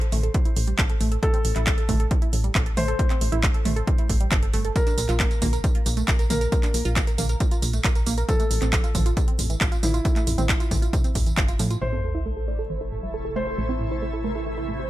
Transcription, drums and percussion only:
0.01 closed hi-hat
0.12 open hi-hat, mid tom
0.23 closed hi-hat
0.34 kick, closed hi-hat
0.45 closed hi-hat
0.56 open hi-hat
0.67 closed hi-hat
0.79 kick, clap, closed hi-hat
0.90 closed hi-hat
1.01 open hi-hat
1.12 closed hi-hat
1.23 kick, closed hi-hat
1.34 closed hi-hat
1.45 open hi-hat
1.56 clap, closed hi-hat
1.67 kick, clap, closed hi-hat
1.78 closed hi-hat
1.89 kick, open hi-hat, mid tom
2.00 closed hi-hat
2.11 kick, closed hi-hat
2.22 closed hi-hat
2.33 open hi-hat
2.44 closed hi-hat
2.55 kick, clap, closed hi-hat
2.66 closed hi-hat
2.77 open hi-hat, mid tom
2.88 closed hi-hat
2.99 kick, closed hi-hat
3.10 clap, closed hi-hat
3.21 open hi-hat
3.32 closed hi-hat
3.43 kick, clap, closed hi-hat
3.54 closed hi-hat
3.65 open hi-hat, mid tom
3.76 closed hi-hat
3.87 kick, closed hi-hat
3.98 closed hi-hat
4.09 kick, open hi-hat
4.20 closed hi-hat
4.32 kick, clap, closed hi-hat
4.43 closed hi-hat
4.54 open hi-hat
4.65 closed hi-hat
4.76 kick, closed hi-hat, tambourine
4.87 closed hi-hat, tambourine
4.98 open hi-hat, tambourine
5.09 clap, closed hi-hat, tambourine
5.20 kick, clap, closed hi-hat, tambourine
5.31 closed hi-hat, tambourine
5.42 kick, open hi-hat, mid tom, tambourine
5.53 closed hi-hat, tambourine
5.64 kick, closed hi-hat, tambourine
5.75 closed hi-hat
5.86 open hi-hat, tambourine
5.97 closed hi-hat, tambourine
6.08 kick, clap, closed hi-hat, tambourine
6.19 closed hi-hat, tambourine
6.30 open hi-hat, mid tom, tambourine
6.41 closed hi-hat, tambourine
6.52 kick, closed hi-hat, tambourine
6.63 clap, closed hi-hat, tambourine
6.74 open hi-hat, tambourine
6.85 closed hi-hat, tambourine
6.96 kick, clap, closed hi-hat, tambourine
7.07 closed hi-hat, tambourine
7.18 open hi-hat, mid tom, tambourine
7.29 closed hi-hat, tambourine
7.40 kick, closed hi-hat, tambourine
7.51 closed hi-hat, tambourine
7.62 open hi-hat, tambourine
7.73 closed hi-hat, tambourine
7.84 kick, clap, closed hi-hat, tambourine
7.95 closed hi-hat, tambourine
8.06 open hi-hat, tambourine
8.18 closed hi-hat, tambourine
8.29 kick, closed hi-hat, tambourine
8.40 closed hi-hat, tambourine
8.51 open hi-hat, tambourine
8.62 clap, closed hi-hat, tambourine
8.73 kick, clap, closed hi-hat, tambourine
8.84 closed hi-hat, tambourine
8.95 kick, open hi-hat, mid tom, tambourine
9.06 closed hi-hat, tambourine
9.17 kick, closed hi-hat, tambourine
9.28 closed hi-hat
9.39 open hi-hat, tambourine
9.50 closed hi-hat, tambourine
9.61 kick, clap, closed hi-hat, tambourine
9.72 closed hi-hat, tambourine
9.83 open hi-hat, mid tom, tambourine
9.94 closed hi-hat, tambourine
10.05 kick, closed hi-hat, tambourine
10.16 clap, closed hi-hat, tambourine
10.27 open hi-hat, tambourine
10.38 closed hi-hat, mid tom, tambourine
10.49 kick, clap, closed hi-hat, tambourine
10.60 closed hi-hat, tambourine
10.71 kick, open hi-hat, mid tom, tambourine
10.82 closed hi-hat, tambourine
10.93 kick, closed hi-hat, tambourine
11.04 closed hi-hat, tambourine
11.15 kick, open hi-hat, tambourine
11.26 closed hi-hat, tambourine
11.37 kick, clap, closed hi-hat, tambourine
11.48 closed hi-hat, tambourine
11.59 open hi-hat, tambourine
11.70 closed hi-hat, tambourine

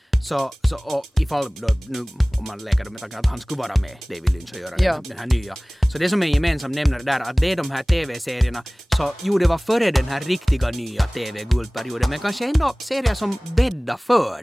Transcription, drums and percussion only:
0.13 kick, closed hi-hat
0.26 closed hi-hat
0.39 closed hi-hat
0.52 closed hi-hat
0.64 kick, closed hi-hat
0.78 closed hi-hat
0.90 closed hi-hat
1.04 closed hi-hat
1.16 kick, closed hi-hat
1.29 closed hi-hat
1.42 closed hi-hat
1.56 closed hi-hat
1.68 kick, closed hi-hat
1.82 closed hi-hat
1.94 closed hi-hat
2.07 closed hi-hat
2.20 kick, closed hi-hat
2.34 kick, closed hi-hat
2.46 closed hi-hat
2.59 closed hi-hat
2.72 kick, closed hi-hat
2.85 closed hi-hat
2.98 closed hi-hat
3.11 closed hi-hat
3.24 kick, closed hi-hat
3.37 closed hi-hat
3.50 closed hi-hat
3.63 closed hi-hat
3.76 kick, closed hi-hat
3.88 closed hi-hat
4.02 closed hi-hat
4.15 closed hi-hat
4.27 kick, closed hi-hat
4.40 closed hi-hat
4.54 closed hi-hat
4.67 closed hi-hat
4.79 kick, closed hi-hat
4.92 closed hi-hat
5.05 closed hi-hat
5.18 closed hi-hat
5.30 kick, closed hi-hat
5.43 closed hi-hat
5.56 closed hi-hat
5.70 closed hi-hat
5.83 kick, closed hi-hat
5.95 closed hi-hat
6.07 closed hi-hat
6.22 closed hi-hat
6.33 kick, closed hi-hat
6.47 kick, closed hi-hat
6.60 closed hi-hat
6.73 closed hi-hat
6.85 kick, closed hi-hat
6.99 closed hi-hat
7.12 closed hi-hat
7.25 closed hi-hat
7.38 kick, closed hi-hat
7.50 closed hi-hat
7.63 closed hi-hat
7.76 closed hi-hat
7.89 kick, closed hi-hat
8.04 closed hi-hat
8.14 closed hi-hat
8.29 closed hi-hat
8.41 kick, closed hi-hat
8.54 closed hi-hat
8.66 closed hi-hat
8.79 closed hi-hat
8.92 kick, clap, closed hi-hat
9.06 closed hi-hat
9.19 closed hi-hat
9.32 closed hi-hat
9.45 kick, closed hi-hat
9.58 closed hi-hat
9.70 closed hi-hat
9.83 closed hi-hat
9.96 kick, clap, closed hi-hat
10.10 closed hi-hat
10.22 closed hi-hat
10.35 closed hi-hat
10.48 kick, closed hi-hat
10.61 kick, closed hi-hat
10.73 closed hi-hat
10.86 closed hi-hat
11.00 kick, clap, closed hi-hat
11.13 closed hi-hat
11.26 closed hi-hat
11.38 closed hi-hat
11.51 kick, closed hi-hat
11.64 closed hi-hat
11.77 clap, closed hi-hat
11.90 closed hi-hat
12.03 kick, clap, closed hi-hat
12.16 closed hi-hat
12.29 closed hi-hat
12.42 closed hi-hat
12.54 kick, closed hi-hat
12.68 closed hi-hat
12.80 closed hi-hat
12.94 closed hi-hat
13.06 kick, clap, closed hi-hat
13.19 closed hi-hat
13.32 closed hi-hat
13.46 closed hi-hat
13.58 kick, closed hi-hat

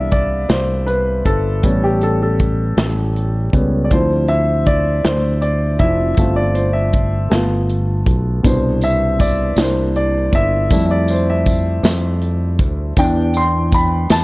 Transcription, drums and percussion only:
0.11 kick, closed hi-hat
0.49 snare, closed hi-hat
0.88 closed hi-hat
1.25 kick, closed hi-hat
1.63 kick, closed hi-hat
2.01 closed hi-hat
2.40 kick, closed hi-hat
2.78 snare, closed hi-hat
3.16 closed hi-hat
3.53 kick, closed hi-hat
3.91 kick, closed hi-hat
4.28 closed hi-hat
4.66 kick, closed hi-hat
5.05 snare, closed hi-hat
5.42 closed hi-hat
5.79 kick, closed hi-hat
6.17 kick, closed hi-hat
6.55 closed hi-hat
6.93 kick, closed hi-hat
7.31 snare, closed hi-hat
7.69 closed hi-hat
8.06 kick, closed hi-hat
8.44 kick, closed hi-hat, tambourine
8.81 closed hi-hat, tambourine
9.20 kick, closed hi-hat, tambourine
9.57 snare, closed hi-hat, tambourine
9.96 closed hi-hat
10.33 kick, closed hi-hat
10.71 kick, closed hi-hat, tambourine
11.08 closed hi-hat, tambourine
11.46 kick, closed hi-hat, tambourine
11.84 snare, closed hi-hat, tambourine
12.22 closed hi-hat
12.59 kick, closed hi-hat
12.97 kick, closed hi-hat, tambourine
13.34 closed hi-hat, tambourine
13.72 kick, closed hi-hat, tambourine
14.10 snare, closed hi-hat, tambourine

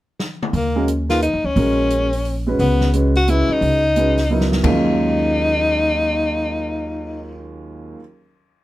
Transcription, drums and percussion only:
0.20 snare
0.42 mid tom
0.54 open hi-hat
0.88 closed hi-hat
1.10 snare, open hi-hat
1.22 closed hi-hat
1.56 open hi-hat
1.90 closed hi-hat
2.13 open hi-hat
2.25 open hi-hat
2.60 open hi-hat
2.81 snare
2.93 closed hi-hat
3.15 open hi-hat
3.28 closed hi-hat
3.62 open hi-hat
3.96 closed hi-hat
4.17 snare, open hi-hat
4.41 snare
4.52 snare
4.64 kick, floor tom, ride bell

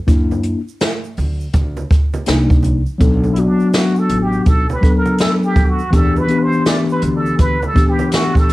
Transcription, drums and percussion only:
0.08 kick, closed hi-hat, shaker
0.31 high conga, shaker
0.43 closed hi-hat, shaker
0.68 shaker
0.81 snare, closed hi-hat, shaker
1.04 shaker
1.17 open hi-hat, low conga, shaker
1.41 shaker
1.53 kick, closed hi-hat, high conga, shaker
1.77 high conga, shaker
1.91 kick, closed hi-hat, shaker
2.14 high conga, shaker
2.26 snare, closed hi-hat, low conga, shaker
2.50 kick, shaker
2.63 closed hi-hat, high conga, low conga, shaker
2.86 shaker
3.00 kick, closed hi-hat, shaker
3.24 high conga, shaker
3.36 closed hi-hat, shaker
3.60 shaker
3.73 snare, closed hi-hat, shaker
3.96 shaker
4.09 closed hi-hat, low conga, shaker
4.33 shaker
4.46 kick, closed hi-hat, high conga, shaker
4.70 high conga, shaker
4.83 kick, closed hi-hat, shaker
5.06 high conga, shaker
5.18 snare, closed hi-hat, low conga, shaker
5.43 shaker
5.56 kick, closed hi-hat, low conga, shaker
5.79 shaker
5.93 kick, closed hi-hat, shaker
6.16 high conga, shaker
6.28 closed hi-hat, shaker
6.52 shaker
6.66 snare, closed hi-hat, shaker
6.89 shaker
7.01 closed hi-hat, low conga, shaker
7.26 shaker
7.39 kick, closed hi-hat, high conga, shaker
7.62 high conga, shaker
7.76 kick, closed hi-hat, shaker
7.99 high conga, shaker
8.11 snare, closed hi-hat, low conga, shaker
8.35 kick, shaker
8.49 closed hi-hat, low conga, shaker

